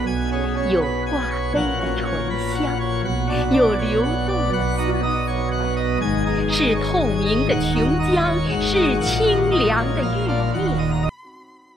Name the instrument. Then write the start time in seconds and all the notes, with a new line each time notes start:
pipe organ
0.07 B1 B2 G#5
0.32 C#4 G#4
0.57 C#4 C#5
0.82 B4
1.06 G#5
1.31 C#5
1.56 A#1 A#2 F#5
1.80 C#4 F#4
2.05 C#4 C#5
2.30 B4
2.55 F#5
2.80 C#5
3.05 B1 B2 F#5
3.29 D4 F#4
3.53 D4 D5
3.79 C#5
4.04 F#5
4.28 D5
4.53 B1 B2 F#5
4.78 D#4 F#4
5.03 D#4 D#5
5.27 C#5
5.52 F#5
5.76 D#5
6.01 G#1 G#2 G#5
6.26 D#4 G#4
6.51 D#4 D#5
6.75 C#5
7.00 G#5
7.25 D#5
7.50 D#1 D#2 F#5
7.75 D#4 F#4
8.00 D#4 D#5
8.25 C#5
8.49 G#1 G#2 F#5
8.75 D#4 F#4
9.00 A#1 A#2 F#5
9.26 D#4 F#4
9.51 D#4 D#5
9.77 C#5
10.03 A#1 A#2 F5
10.28 D4 F4
10.54 D#1 D#2 F#5
10.66 F#4
10.79 D#5
10.91 A#5
11.03 D#4 D#5